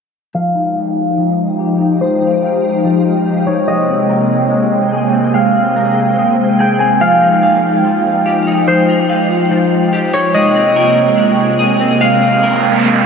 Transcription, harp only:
0.35 F5
2.01 C5
3.47 C#5
3.68 D#5
5.34 F5
6.60 G5
6.79 G#5
7.01 F5
8.67 C5
10.13 C#5
10.34 D#5
12.01 F5

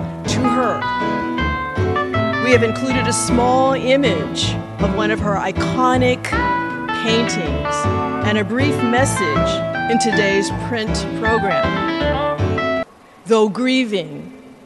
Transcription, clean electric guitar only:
0.44 G#4
0.82 B4
1.38 C5
1.96 D5
2.14 E5
2.33 D5
2.52 E5
2.90 A4
6.32 B4
6.89 A4
7.08 E4
7.27 F#4
7.46 E4
7.65 D4
8.79 A4
9.17 C5
9.36 E5
9.75 G5
10.12 A5
11.25 A5
11.38 G5
11.51 E5
11.63 C5
11.76 A4
11.88 E4
12.00 D4
12.14 D4
12.58 E5

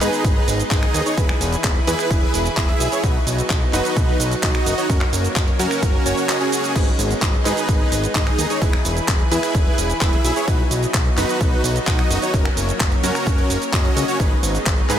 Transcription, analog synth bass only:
0.01 G#2
0.24 G#1
0.48 G#1
0.71 G#1
0.94 D#2
1.18 E1
1.41 E1
1.64 E1
1.87 E2
2.11 E1
2.34 E1
2.57 E1
2.80 B1
3.04 B1
3.27 B1
3.50 B1
3.73 F#1
3.97 B1
4.20 B1
4.43 B1
4.66 F#1
4.90 F#1
5.13 F#1
5.36 F#1
5.59 F#2
5.83 F#1
6.06 F#1
6.76 G#1
6.99 G#1
7.22 G#1
7.45 G#2
7.69 G#1
7.92 G#1
8.15 G#1
8.38 D#2
8.62 E1
8.85 E1
9.08 E1
9.31 E2
9.55 E1
9.78 E1
10.01 E1
10.24 B1
10.48 B1
10.71 B1
10.94 B1
11.17 F#1
11.41 B1
11.64 B1
11.87 B1
12.10 F#1
12.34 F#1
12.57 F#1
12.80 F#1
13.03 F#2
13.27 F#1
13.50 F#1
13.73 F#1
13.97 C#2
14.20 G#1
14.43 G#1
14.66 G#1
14.90 G#2

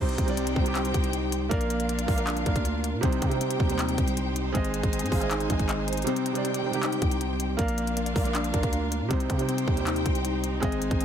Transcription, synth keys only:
0.00 C4
0.37 C4
0.75 D#4
1.51 A#3
1.89 A#3
2.27 D4
3.03 C4
3.41 C4
3.79 D#4
4.54 C4
4.93 C4
5.31 D#4
6.07 C4
6.45 C4
6.83 D#4
7.59 A#3
7.97 A#3
8.34 D4
9.11 C4
9.49 C4
9.87 D#4
10.62 C4
11.01 C4

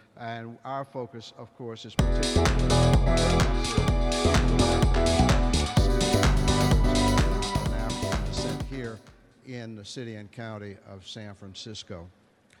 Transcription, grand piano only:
1.98 B3 E4 F#4 G#4 D5
2.35 B3 E4 F#4 G#4 E5
2.69 B3 E4 F#4 G#4 D5
3.06 B3 E4 F#4 G#4 E5
3.40 B3 E4 F#4 G#4 D5
3.87 B3 E4 F#4 G#4 D5
4.24 B3 E4 F#4 G#4 E5
4.58 B3 E4 F#4 G#4 D5
4.95 B3 E4 F#4 G#4 E5
5.29 B3 E4 F#4 G#4 D5
5.76 B3 D4 F#4 G4 D5
6.13 B3 D4 F#4 G4 E5
6.47 B3 D4 F#4 G4 D5
6.83 B3 D4 F#4 G4 E5
7.18 B3 D4 F#4 G4 D5
7.65 B3 D4 F#4 G4 D5
8.02 B3 D4 F#4 G4 E5
8.36 B3 D4 F#4 G4 D5
8.73 B3 D4 F#4 G4 E5
9.08 B3 D4 F#4 G4 D5

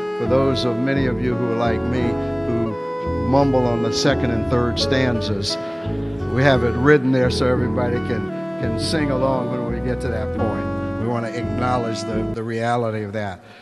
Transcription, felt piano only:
Already playing: F#3 A3 E4 G#5
0.24 F#3 A3
0.28 E4 G4
0.37 G#4
0.93 F#3 A3
0.97 E4 A4
1.63 F#3 A3
1.67 E4 F#4
1.98 E3 B3
2.02 C#4 G#4
3.02 E3 B3
3.07 C#4 G#4
3.23 E3 B3
3.27 C#4 F#4
3.72 E3 B3
3.77 C#4 G#4
4.06 D3 G#3
4.11 C#4 F#4
4.76 E3 A3
4.81 G#4 C#5
5.82 E3 A3
5.86 C#4 G#4
6.50 F#3 A3
6.55 E4 G#4
7.21 F#3 A3
7.25 E4 G#4
7.56 D3 F#3
7.60 A3 E4
8.60 D3 F#3
8.65 A3 E4
8.81 D3 F#3
8.86 A3 E4
9.31 D3 F#3
9.35 A3 F#4
10.35 A2 F#3
10.39 G#3 E4
11.39 A2 F#3
11.44 G#3 C#4
12.10 F#3 A3
12.14 G#3 E4

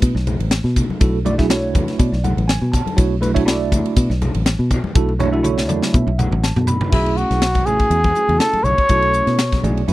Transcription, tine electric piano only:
Already playing: A3 D4 E4 F#4 B4
1.00 A3 D4 E4 F#4 A4
1.25 A3 D4 E4 F#4 D5
1.38 A3 D4 E4 F#4 G#4
1.49 A3 D4 E4 F#4 C#5
1.74 B4
1.99 D5
2.24 F#5
2.48 G#5
2.72 A5
2.96 A3 D4 E4 F#4 C#5
3.21 A3 D4 E4 F#4 B4
3.34 A3 D4 E4 F#4 C#5
3.45 A3 D4 E4 F#4 D5
4.95 A3 D4 E4 F#4 A4
5.19 A3 D4 E4 F#4 C#5
5.32 A3 D4 E4 F#4 A4
5.42 A3 D4 E4 F#4 C#5
5.68 D5
5.93 E5
6.19 F#5
6.44 A5
6.67 B5
6.92 A3 C#4 E4 F#4 G#4
7.65 A3 C#4 E4 F#4 G#4
8.16 A3 C#4 E4 F#4 G#4
8.90 A3 C#4 E4 F#4 A4
9.63 A3 C#4 E4 F#4 G#4 D5
9.87 A3 C#4 E4 F#4 B4 E5

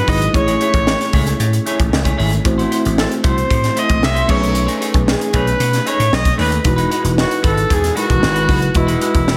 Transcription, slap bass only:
0.08 G#1
0.34 A1
0.74 A1
1.14 C#2
1.39 A2
1.80 A1
1.93 C#2
2.19 G#1
2.45 A1
2.86 A1
3.24 C2
3.50 A2
3.90 A1
4.03 C2
4.29 B1
4.94 B1
5.34 B1
5.60 B2
5.99 A2
6.12 B1
6.39 D#2
6.65 E1
7.04 E1
7.44 G#1
7.70 E2
8.10 E1
8.23 G#1
8.49 F#1
8.75 E1
9.14 E1

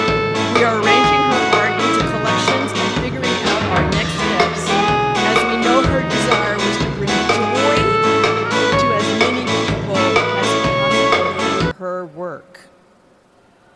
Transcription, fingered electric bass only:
0.08 A1
0.35 G#1
0.56 A1
1.05 F#1
1.52 A1
2.00 B1
2.27 A1
2.49 G#1
2.97 F#1
3.44 D#2
3.93 E2
4.19 D#2
4.41 E2
4.88 B1
5.36 D#2
5.84 E2
6.12 C#2
6.33 B1
6.81 C#2
7.09 D#2
7.29 G#1
7.77 A1
8.04 G#1
8.25 A1
8.72 G#1
9.21 F#1
9.47 A1
9.68 A1
9.95 G#1
10.16 A1
10.65 B1
11.12 F#1
11.61 E2

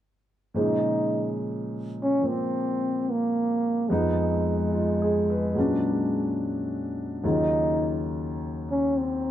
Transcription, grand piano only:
0.54 A#2 C#3 F3 G#3 C5
2.21 F3 A#3 C4
3.90 F2 F3 G#3 B3 D#4
4.72 F4
5.02 G#4
5.30 B4
5.55 A#2 F#3 G#3 C#4
5.60 D4
7.24 D#2 C#3 D#3 F#3 F4

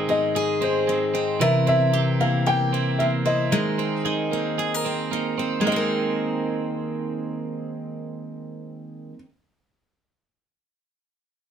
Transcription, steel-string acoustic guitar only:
Already playing: G#2 C4 G#4
0.09 D#4
0.36 G#4
0.62 D#4
0.89 C4
1.15 D#4
1.41 C3 A#4
1.67 E4
1.93 C4
2.21 E4
2.46 A#4
2.74 E4
3.00 C4
3.26 E4
3.52 G#3 A#4
3.79 C4
4.05 D#4
4.33 C4
4.59 G#4
4.74 A#4
4.86 C4
5.13 D#4
5.39 C4
5.61 G#3
5.67 D#4
5.72 C4
5.76 A#4

